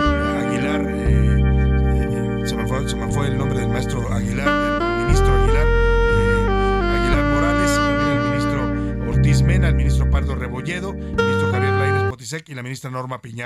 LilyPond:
<<
  \new Staff \with { instrumentName = "Tenor saxophone" } { \time 12/8 \key g \minor \tempo 4. = 60 d'4. r1 r8 | r8 d'8 f'8 g'8 bes'4. g'8 f'8 d'4.~ | d'4. r2. bes'8 g'4 | }
  \new Staff \with { instrumentName = "Tonewheel organ" } { \time 12/8 \key g \minor <g bes d' g'>1. | <g bes d'>1. | <g bes d'>1. | }
  \new Staff \with { instrumentName = "Upright bass" } { \clef bass \time 12/8 \key g \minor d,4. c,4. bes,,4. a,,4. | g,,4. f,,4. g,,4. a,,4. | bes,,4. c,4. d,4. g,4. | }
>>